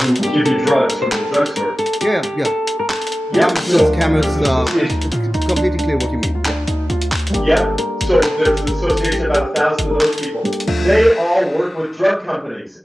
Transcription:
Already playing: grand piano F3 A3 F4 D5
0.01 clap, closed hi-hat, open hi-hat
0.08 closed hi-hat
0.16 grand piano G3, closed hi-hat
0.22 grand piano A#3 D4, nylon-string guitar G4, closed hi-hat
0.27 grand piano G4
0.45 nylon-string guitar A4, closed hi-hat
0.67 nylon-string guitar A#4, closed hi-hat
0.90 closed hi-hat
1.02 nylon-string guitar C5
1.12 nylon-string guitar A4, clap, closed hi-hat
1.34 nylon-string guitar G4, closed hi-hat
1.46 closed hi-hat
1.56 nylon-string guitar A#4, closed hi-hat
1.79 nylon-string guitar A4, closed hi-hat
1.86 closed hi-hat
1.93 closed hi-hat
2.01 nylon-string guitar G4, closed hi-hat
2.23 nylon-string guitar G4, closed hi-hat
2.45 nylon-string guitar A4, closed hi-hat
2.67 closed hi-hat
2.79 nylon-string guitar A#4
2.90 nylon-string guitar A4, clap, closed hi-hat
2.96 closed hi-hat
3.02 closed hi-hat
3.07 closed hi-hat
3.12 closed hi-hat
3.32 grand piano G3 A#3 D4, nylon-string guitar G4, closed hi-hat
3.36 grand piano A4
3.42 closed hi-hat
3.49 closed hi-hat
3.56 clap, open hi-hat
3.74 grand piano F3 A3
3.78 808-style bass D2, nylon-string guitar D4, grand piano D5, closed hi-hat
3.83 grand piano F4
4.01 nylon-string guitar F4, closed hi-hat
4.23 nylon-string guitar G4, closed hi-hat
4.45 808-style bass D2, closed hi-hat
4.57 nylon-string guitar A4
4.67 nylon-string guitar F4, clap, closed hi-hat
4.89 808-style bass D2, nylon-string guitar D#4, closed hi-hat
5.01 closed hi-hat
5.12 808-style bass A2, nylon-string guitar F4, closed hi-hat
5.34 808-style bass D2, nylon-string guitar D#4, closed hi-hat
5.42 closed hi-hat
5.49 closed hi-hat
5.56 nylon-string guitar D4, closed hi-hat
5.79 nylon-string guitar D4, closed hi-hat
6.00 nylon-string guitar D#4, closed hi-hat
6.23 808-style bass D2, closed hi-hat
6.35 nylon-string guitar F4
6.45 nylon-string guitar D4, clap, closed hi-hat
6.67 808-style bass D2, nylon-string guitar D#4, closed hi-hat
6.89 808-style bass D2, nylon-string guitar F4, closed hi-hat
7.02 closed hi-hat
7.12 808-style bass D2, clap, closed hi-hat, open hi-hat
7.19 closed hi-hat
7.27 grand piano G3, closed hi-hat
7.33 808-style bass G1, grand piano A#3 D4, nylon-string guitar G4, closed hi-hat
7.39 grand piano G4
7.56 nylon-string guitar A4, closed hi-hat
7.78 nylon-string guitar A#4, closed hi-hat
8.01 808-style bass G1, closed hi-hat
8.13 nylon-string guitar C5
8.23 nylon-string guitar A4, clap, closed hi-hat
8.45 808-style bass G1, nylon-string guitar G4, closed hi-hat
8.57 closed hi-hat
8.67 808-style bass G1, nylon-string guitar A#4, closed hi-hat
8.90 808-style bass G1, nylon-string guitar A4, closed hi-hat
8.97 closed hi-hat
9.05 closed hi-hat
9.12 808-style bass A#1, nylon-string guitar G4, closed hi-hat
9.34 nylon-string guitar G4, closed hi-hat
9.56 nylon-string guitar A4, closed hi-hat
9.79 808-style bass G1, closed hi-hat
9.90 nylon-string guitar A#4
10.01 nylon-string guitar A4, clap, closed hi-hat
10.07 closed hi-hat
10.13 closed hi-hat
10.18 closed hi-hat
10.23 closed hi-hat
10.43 grand piano G3 A#3 D4, nylon-string guitar G4, closed hi-hat
10.48 grand piano A4
10.53 closed hi-hat
10.60 closed hi-hat
10.67 808-style bass D2, grand piano F3 A3 D4 F4, nylon-string guitar F4, crash

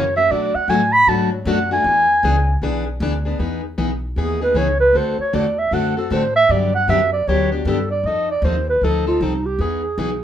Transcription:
Already playing: upright bass F#2, clarinet C#5
0.16 steel-string acoustic guitar A#3 C#4 F#4, clarinet E5
0.30 upright bass B2, steel-string acoustic guitar B2 F#3 A3 D4 F#4, clarinet D5
0.54 clarinet F#5, muted upright bass stroke
0.68 upright bass A2, steel-string acoustic guitar B2 F#3 A3 D4 F#4, clarinet G#5
0.93 clarinet B5
1.07 upright bass G#2, steel-string acoustic guitar B2 F#3 A3 D4 F#4, clarinet A5
1.33 clarinet C#5
1.45 upright bass F#2, steel-string acoustic guitar B2 F#3 A3 D4 F#4, clarinet F#5
1.71 steel-string acoustic guitar A3 D4 F#4, clarinet G#5
1.84 upright bass E2, steel-string acoustic guitar E3 B3 D4 G#4
2.23 upright bass C#2, steel-string acoustic guitar E3 B3 D4 G#4
2.62 upright bass B1, steel-string acoustic guitar E3 B3 D4 G#4
3.00 upright bass D2, steel-string acoustic guitar E3 B3 D4 G#4
3.25 steel-string acoustic guitar B3 D4 G#4
3.39 upright bass E2, steel-string acoustic guitar E3 B3 D#4 G#4
3.78 upright bass B1, steel-string acoustic guitar E3 B3 D#4 G#4
4.16 upright bass D#2, steel-string acoustic guitar E3 B3 D#4 G#4, clarinet G#4
4.41 steel-string acoustic guitar B3 D#4 G#4, clarinet B4
4.54 upright bass C#2, steel-string acoustic guitar E3 B3 D#4 G#4, clarinet C#5
4.80 clarinet B4
4.93 upright bass D2, steel-string acoustic guitar D3 A3 C4 F#4 A4, clarinet C5
5.18 clarinet C#5, muted upright bass stroke
5.33 upright bass E2, steel-string acoustic guitar D3 A3 C4 F#4 A4, clarinet D5
5.59 clarinet E5
5.71 upright bass F#2, steel-string acoustic guitar D3 A3 C4 F#4 A4, clarinet F#5
5.97 steel-string acoustic guitar C4 F#4 A4, clarinet A4
6.10 upright bass A2, steel-string acoustic guitar D3 A3 C4 F#4 A4, clarinet C5
6.36 clarinet E5
6.49 upright bass G2, steel-string acoustic guitar D3 F#3 B3 D4 G4, clarinet D5
6.75 clarinet F#5
6.88 upright bass F#2, steel-string acoustic guitar D3 F#3 B3 D4 G4, clarinet E5
7.13 clarinet D5
7.27 upright bass D2, steel-string acoustic guitar D3 F#3 B3 D4 G4, clarinet C#5
7.52 steel-string acoustic guitar B3 D4 G4, clarinet F#4
7.65 upright bass G2, steel-string acoustic guitar D3 F#3 B3 D4 G4, clarinet A4
7.91 clarinet D5
8.04 upright bass F2, steel-string acoustic guitar F3 C4 D#4, clarinet D#5
8.08 steel-string acoustic guitar A4
8.31 clarinet D5
8.42 upright bass D#2, steel-string acoustic guitar F3 C4 D#4 A4, clarinet C5
8.69 clarinet B4
8.81 upright bass D2, steel-string acoustic guitar F3 C4 D#4 A4, clarinet A4
9.07 steel-string acoustic guitar C4 D#4 A4, clarinet F4
9.21 upright bass C2, steel-string acoustic guitar F3 C4 D#4 A4, clarinet D#4
9.46 clarinet G4
9.59 upright bass E2, steel-string acoustic guitar E3 B3 D#4 G#4, clarinet G#4
9.98 upright bass B1, steel-string acoustic guitar E3 B3 D#4 G#4

